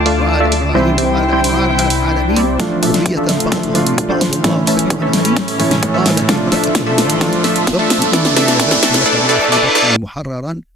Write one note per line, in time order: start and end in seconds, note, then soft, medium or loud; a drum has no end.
0.00 0.73 D2 medium
0.00 0.72 F3 medium
0.00 0.72 A3 medium
0.00 0.72 D4 medium
0.00 0.73 F4 medium
0.00 0.73 D5 medium
0.00 0.71 A5 medium
0.06 0.38 A3 medium
0.06 0.38 D4 medium
0.06 0.38 F4 medium
0.06 0.38 D5 medium
0.06 0.38 F5 medium
0.06 open hi-hat medium
0.40 0.54 A3 medium
0.40 0.54 D4 medium
0.40 0.54 F4 medium
0.40 0.54 D5 medium
0.40 0.54 E5 loud
0.52 open hi-hat loud
0.74 2.57 C2 medium
0.74 2.56 E3 medium
0.74 2.57 G3 medium
0.74 0.89 G3 medium
0.74 0.89 C4 medium
0.74 2.57 C4 medium
0.74 0.89 E4 medium
0.74 2.58 E4 medium
0.74 2.57 E4 medium
0.74 0.89 C5 medium
0.74 2.58 C5 medium
0.74 0.89 E5 medium
0.74 2.58 G5 medium
0.98 1.20 G3 medium
0.98 1.20 C4 medium
0.98 1.20 E4 medium
0.98 1.20 C5 medium
0.98 1.20 G5 medium
0.98 open hi-hat loud
1.33 1.88 G3 medium
1.33 1.88 C4 medium
1.33 1.88 E4 medium
1.33 1.88 C5 medium
1.33 1.88 G5 medium
1.44 open hi-hat medium
1.67 swell medium
1.79 open hi-hat medium
1.90 open hi-hat loud
2.36 2.57 G3 medium
2.36 2.57 C4 medium
2.36 2.57 E4 medium
2.36 2.57 C5 medium
2.36 2.57 D5 loud
2.36 open hi-hat loud
2.58 4.42 D2 medium
2.58 4.42 A2 medium
2.58 3.72 F3 medium
2.58 4.42 F3 medium
2.58 2.80 F3 medium
2.58 3.72 A3 medium
2.58 2.80 A3 medium
2.58 2.80 D4 medium
2.58 3.72 D4 medium
2.58 3.73 F4 medium
2.58 2.80 A4 medium
2.58 kick loud
2.58 snare soft
2.58 closed hi-hat medium
2.58 riser medium
2.83 3.15 F3 loud
2.83 3.15 A3 medium
2.83 3.15 D4 medium
2.83 3.15 A4 medium
2.83 3.15 E5 loud
2.83 open hi-hat loud
2.94 snare soft
2.94 closed hi-hat medium
3.06 kick loud
3.06 closed hi-hat medium
3.17 3.49 F3 medium
3.17 3.49 A3 medium
3.17 3.49 D4 medium
3.17 3.49 A4 medium
3.17 3.49 E5 medium
3.29 snare medium
3.29 open hi-hat loud
3.40 closed hi-hat medium
3.52 3.72 F3 medium
3.52 3.72 A3 medium
3.52 3.72 D4 medium
3.52 3.72 A4 medium
3.52 3.72 E5 loud
3.52 kick loud
3.52 snare medium
3.52 closed hi-hat medium
3.63 closed hi-hat soft
3.74 4.41 F3 medium
3.74 4.07 F3 medium
3.74 4.41 A3 medium
3.74 4.07 A3 medium
3.74 4.07 D4 medium
3.74 4.42 D4 medium
3.74 4.42 F4 medium
3.74 4.07 A4 medium
3.74 4.07 D5 medium
3.74 open hi-hat loud
3.87 closed hi-hat medium
3.98 kick loud
3.98 closed hi-hat medium
4.10 4.23 F3 medium
4.10 4.23 A3 medium
4.10 4.23 D4 medium
4.10 4.23 A4 medium
4.10 4.23 C5 loud
4.21 snare medium
4.21 open hi-hat loud
4.33 closed hi-hat medium
4.43 5.56 A2 medium
4.43 8.10 A2 medium
4.43 5.57 E3 medium
4.43 4.58 E3 medium
4.43 6.27 E3 medium
4.43 5.57 A3 medium
4.43 4.58 A3 medium
4.43 6.27 C#4 medium
4.43 4.58 C#4 medium
4.43 5.57 C#4 medium
4.43 5.57 E4 medium
4.43 4.58 A4 medium
4.43 4.58 C#5 medium
4.43 kick loud
4.43 snare medium
4.43 closed hi-hat medium
4.67 4.89 E3 medium
4.67 4.89 A3 medium
4.67 4.89 C#4 medium
4.67 4.89 A4 medium
4.67 4.89 E5 medium
4.67 open hi-hat loud
4.79 closed hi-hat medium
4.90 kick loud
4.90 closed hi-hat medium
5.02 5.57 E3 medium
5.02 5.57 A3 medium
5.02 5.57 C#4 medium
5.02 5.57 A4 medium
5.02 5.57 E5 medium
5.13 snare medium
5.13 open hi-hat loud
5.25 closed hi-hat medium
5.37 kick loud
5.37 snare medium
5.37 closed hi-hat medium
5.48 open hi-hat medium
5.59 5.80 A2 medium
5.59 5.80 E3 medium
5.59 5.73 E3 medium
5.59 5.73 A3 medium
5.59 5.80 A3 medium
5.59 5.73 C#4 medium
5.59 5.80 C#4 medium
5.59 5.80 E4 medium
5.59 5.73 A4 medium
5.59 5.73 C#5 loud
5.59 open hi-hat loud
5.71 snare medium
5.71 closed hi-hat soft
5.82 6.26 A2 medium
5.82 6.26 E3 medium
5.82 6.26 A3 medium
5.82 6.26 C#4 medium
5.82 6.26 A4 loud
5.82 kick loud
5.82 closed hi-hat medium
5.94 6.08 E3 medium
5.94 6.08 A3 medium
5.94 6.08 C#4 medium
5.94 6.08 A4 medium
5.94 6.08 E5 medium
6.06 snare medium
6.06 open hi-hat loud
6.17 closed hi-hat medium
6.28 8.12 D2 medium
6.28 7.18 F3 medium
6.28 6.49 F3 medium
6.28 8.12 F3 medium
6.28 7.19 A3 medium
6.28 6.49 A3 medium
6.28 6.49 D4 medium
6.28 7.19 D4 medium
6.28 7.20 F4 medium
6.28 6.49 A4 medium
6.28 6.49 D5 medium
6.28 kick loud
6.28 snare medium
6.28 closed hi-hat medium
6.52 6.84 F3 medium
6.52 6.84 A3 medium
6.52 6.84 D4 medium
6.52 6.84 A4 medium
6.52 6.84 E5 loud
6.52 snare medium
6.52 open hi-hat loud
6.64 closed hi-hat medium
6.75 kick loud
6.75 snare medium
6.75 closed hi-hat medium
6.87 7.18 F3 medium
6.87 7.18 A3 medium
6.87 7.18 D4 medium
6.87 7.18 A4 medium
6.87 7.18 E5 medium
6.98 snare medium
6.98 open hi-hat loud
7.10 closed hi-hat medium
7.20 8.11 F3 medium
7.20 7.41 F3 medium
7.20 8.11 A3 medium
7.20 7.41 A3 medium
7.20 7.41 D4 medium
7.20 8.12 D4 medium
7.20 8.12 F4 medium
7.20 7.41 A4 medium
7.20 7.41 D5 medium
7.20 kick loud
7.20 snare medium
7.20 closed hi-hat medium
7.33 closed hi-hat soft
7.44 7.76 F3 medium
7.44 7.76 A3 medium
7.44 7.76 D4 medium
7.44 7.76 A4 medium
7.44 7.76 E5 loud
7.44 snare medium
7.44 open hi-hat loud
7.56 closed hi-hat soft
7.67 kick loud
7.67 snare medium
7.67 closed hi-hat medium
7.79 8.11 F3 medium
7.79 8.11 A3 medium
7.79 8.11 D4 medium
7.79 8.11 A4 medium
7.79 8.11 E5 loud
7.90 snare medium
7.90 open hi-hat loud
8.02 closed hi-hat medium
8.12 9.05 C2 medium
8.12 9.05 G2 medium
8.12 8.57 E3 medium
8.12 9.05 E3 medium
8.12 8.34 E3 medium
8.12 8.58 A3 medium
8.12 8.34 A3 medium
8.12 8.34 D4 medium
8.12 8.58 D4 medium
8.12 8.58 E4 medium
8.12 8.34 A4 medium
8.12 8.34 D5 medium
8.12 kick loud
8.12 snare loud
8.12 closed hi-hat medium
8.25 snare medium
8.25 closed hi-hat soft
8.36 8.58 E3 loud
8.36 8.58 A3 medium
8.36 8.58 D4 medium
8.36 8.58 A4 medium
8.36 8.58 E5 loud
8.36 snare medium
8.36 open hi-hat loud
8.48 snare medium
8.48 closed hi-hat medium
8.58 9.03 E3 medium
8.58 8.80 E3 medium
8.58 9.04 A3 medium
8.58 8.80 A3 medium
8.58 8.80 D4 medium
8.58 9.04 D4 medium
8.58 9.05 E4 medium
8.58 8.80 A4 medium
8.58 8.80 D5 medium
8.58 kick loud
8.58 snare loud
8.58 closed hi-hat medium
8.71 snare medium
8.71 closed hi-hat soft
8.83 9.04 E3 loud
8.83 9.04 A3 medium
8.83 9.04 D4 medium
8.83 9.04 A4 medium
8.83 9.04 E5 loud
8.83 snare loud
8.83 open hi-hat loud
8.94 snare medium
8.94 closed hi-hat medium
9.06 9.26 E3 medium
9.06 9.26 A3 medium
9.06 9.26 D4 medium
9.06 9.26 A4 medium
9.06 9.26 D5 loud
9.06 reverse cymbal medium
9.29 9.49 E3 medium
9.29 9.49 A3 medium
9.29 9.49 D4 medium
9.29 9.49 A4 medium
9.29 9.49 D5 loud
9.52 9.72 E3 medium
9.52 9.72 A3 medium
9.52 9.72 D4 medium
9.52 9.72 A4 medium
9.52 9.72 D5 loud
9.75 9.95 E3 medium
9.75 9.95 A3 medium
9.75 9.95 D4 medium
9.75 9.95 A4 medium
9.75 9.95 D5 loud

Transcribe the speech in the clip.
وآل إبراهيم وآل عمران على العالمين. ذرية بعضها من بعض. والله سميع عليم. إذ قالت امرأة عمران رب إني نذرت لك ما في بطني محررا